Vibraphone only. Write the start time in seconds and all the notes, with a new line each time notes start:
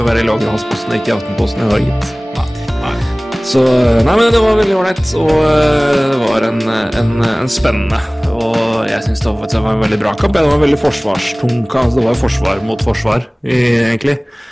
0.07 D4 A4 D5 E5
0.73 D4 A4 E5 F5
1.88 D4 A4 E5 F5
2.67 A#3 F4 G4 D5
3.18 A#3 F4 G4 D5
3.98 A#3 F4 G4 D5
5.30 A#3 F4 G4 D5
5.92 A#3 F4 G4 D5
7.10 A#3 F4 G4 D5
7.89 D4 A4 E5 F5
8.38 D4 A4 E5 F5
9.20 D4 A4 E5 F5
10.50 D4 A4 E5 F5
11.16 D4 A4 E5 F5
12.32 D4 A4 E5 F5
13.11 A#3 F4 G4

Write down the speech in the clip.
være i Lågendalsposten og ikke i Aftenposten i dag, gitt. Nei. Nei. Så Nei, men det var veldig ålreit, og eh, det var en, en, en spennende Og jeg syns det var faktisk det var en veldig bra kamp. Det var en veldig forsvarstung kamp. Altså, det var forsvar mot forsvar, egentlig.